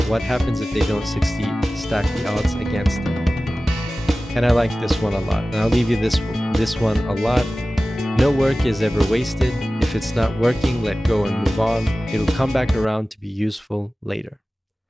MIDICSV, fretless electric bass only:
0, 0, Header, 1, 2, 480
1, 0, Start_track
1, 0, Key_signature, 3, "major"
1, 0, Tempo, 409277
1, 479, Time_signature, 4, 2, 24, 8
1, 15069, End_track
2, 0, Start_track
2, 0, Title_t, "Fretless electric bass"
2, 0, Program_c, 0, 35
2, 0, Note_on_c, 0, 35, 94
2, 193, Note_off_c, 0, 35, 0
2, 247, Note_on_c, 0, 35, 93
2, 440, Note_off_c, 0, 35, 0
2, 467, Note_on_c, 0, 33, 116
2, 668, Note_off_c, 0, 33, 0
2, 838, Note_on_c, 0, 33, 95
2, 936, Note_off_c, 0, 33, 0
2, 953, Note_on_c, 0, 33, 96
2, 1152, Note_off_c, 0, 33, 0
2, 1191, Note_on_c, 0, 33, 101
2, 1390, Note_off_c, 0, 33, 0
2, 1435, Note_on_c, 0, 33, 101
2, 1633, Note_off_c, 0, 33, 0
2, 1679, Note_on_c, 0, 45, 115
2, 1876, Note_off_c, 0, 45, 0
2, 1917, Note_on_c, 0, 33, 101
2, 2114, Note_off_c, 0, 33, 0
2, 2153, Note_on_c, 0, 33, 93
2, 2352, Note_off_c, 0, 33, 0
2, 2390, Note_on_c, 0, 28, 123
2, 2590, Note_off_c, 0, 28, 0
2, 2756, Note_on_c, 0, 28, 103
2, 2855, Note_off_c, 0, 28, 0
2, 2871, Note_on_c, 0, 28, 97
2, 3071, Note_off_c, 0, 28, 0
2, 3114, Note_on_c, 0, 28, 95
2, 3312, Note_off_c, 0, 28, 0
2, 3351, Note_on_c, 0, 28, 104
2, 3551, Note_off_c, 0, 28, 0
2, 3588, Note_on_c, 0, 40, 112
2, 3789, Note_off_c, 0, 40, 0
2, 3832, Note_on_c, 0, 28, 109
2, 4031, Note_off_c, 0, 28, 0
2, 4071, Note_on_c, 0, 28, 104
2, 4271, Note_off_c, 0, 28, 0
2, 4309, Note_on_c, 0, 33, 100
2, 4510, Note_off_c, 0, 33, 0
2, 4662, Note_on_c, 0, 33, 100
2, 4767, Note_off_c, 0, 33, 0
2, 5028, Note_on_c, 0, 33, 98
2, 5229, Note_off_c, 0, 33, 0
2, 5273, Note_on_c, 0, 33, 97
2, 5473, Note_off_c, 0, 33, 0
2, 5507, Note_on_c, 0, 45, 114
2, 5709, Note_off_c, 0, 45, 0
2, 5754, Note_on_c, 0, 33, 116
2, 5953, Note_off_c, 0, 33, 0
2, 5984, Note_on_c, 0, 33, 104
2, 6187, Note_off_c, 0, 33, 0
2, 6232, Note_on_c, 0, 33, 107
2, 6432, Note_off_c, 0, 33, 0
2, 6593, Note_on_c, 0, 33, 104
2, 6694, Note_off_c, 0, 33, 0
2, 6714, Note_on_c, 0, 33, 108
2, 6913, Note_off_c, 0, 33, 0
2, 6954, Note_on_c, 0, 33, 103
2, 7154, Note_off_c, 0, 33, 0
2, 7198, Note_on_c, 0, 33, 98
2, 7396, Note_off_c, 0, 33, 0
2, 7441, Note_on_c, 0, 45, 102
2, 7638, Note_off_c, 0, 45, 0
2, 7679, Note_on_c, 0, 33, 99
2, 7877, Note_off_c, 0, 33, 0
2, 7928, Note_on_c, 0, 33, 109
2, 8122, Note_off_c, 0, 33, 0
2, 8158, Note_on_c, 0, 33, 101
2, 8356, Note_off_c, 0, 33, 0
2, 8525, Note_on_c, 0, 33, 95
2, 8622, Note_off_c, 0, 33, 0
2, 8643, Note_on_c, 0, 33, 97
2, 8839, Note_off_c, 0, 33, 0
2, 8886, Note_on_c, 0, 33, 108
2, 9081, Note_off_c, 0, 33, 0
2, 9120, Note_on_c, 0, 33, 105
2, 9317, Note_off_c, 0, 33, 0
2, 9364, Note_on_c, 0, 45, 107
2, 9559, Note_off_c, 0, 45, 0
2, 9603, Note_on_c, 0, 33, 113
2, 9799, Note_off_c, 0, 33, 0
2, 9848, Note_on_c, 0, 33, 112
2, 10042, Note_off_c, 0, 33, 0
2, 10085, Note_on_c, 0, 33, 116
2, 10280, Note_off_c, 0, 33, 0
2, 10448, Note_on_c, 0, 33, 98
2, 10543, Note_off_c, 0, 33, 0
2, 10564, Note_on_c, 0, 33, 99
2, 10759, Note_off_c, 0, 33, 0
2, 10804, Note_on_c, 0, 33, 90
2, 10999, Note_off_c, 0, 33, 0
2, 11038, Note_on_c, 0, 33, 102
2, 11236, Note_off_c, 0, 33, 0
2, 11282, Note_on_c, 0, 45, 104
2, 11478, Note_off_c, 0, 45, 0
2, 11518, Note_on_c, 0, 33, 97
2, 11716, Note_off_c, 0, 33, 0
2, 11771, Note_on_c, 0, 33, 97
2, 11963, Note_off_c, 0, 33, 0
2, 11996, Note_on_c, 0, 33, 114
2, 12194, Note_off_c, 0, 33, 0
2, 12373, Note_on_c, 0, 33, 104
2, 12466, Note_off_c, 0, 33, 0
2, 12477, Note_on_c, 0, 33, 105
2, 12674, Note_off_c, 0, 33, 0
2, 12732, Note_on_c, 0, 33, 93
2, 12923, Note_off_c, 0, 33, 0
2, 12959, Note_on_c, 0, 33, 100
2, 13155, Note_off_c, 0, 33, 0
2, 13205, Note_on_c, 0, 45, 107
2, 13399, Note_off_c, 0, 45, 0
2, 13445, Note_on_c, 0, 33, 108
2, 13639, Note_off_c, 0, 33, 0
2, 13682, Note_on_c, 0, 33, 99
2, 13877, Note_off_c, 0, 33, 0
2, 13917, Note_on_c, 0, 33, 109
2, 14114, Note_off_c, 0, 33, 0
2, 14280, Note_on_c, 0, 33, 98
2, 14377, Note_off_c, 0, 33, 0
2, 14402, Note_on_c, 0, 33, 98
2, 14597, Note_off_c, 0, 33, 0
2, 14639, Note_on_c, 0, 33, 97
2, 14834, Note_off_c, 0, 33, 0
2, 14889, Note_on_c, 0, 33, 91
2, 15069, Note_off_c, 0, 33, 0
2, 15069, End_track
0, 0, End_of_file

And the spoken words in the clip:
What happens if they don't succeed? Stack the odds against them. And I like this one a lot. And I'll leave you this this one a lot. No work is ever wasted. If it's not working, let go and move on. It'll come back around to be useful later.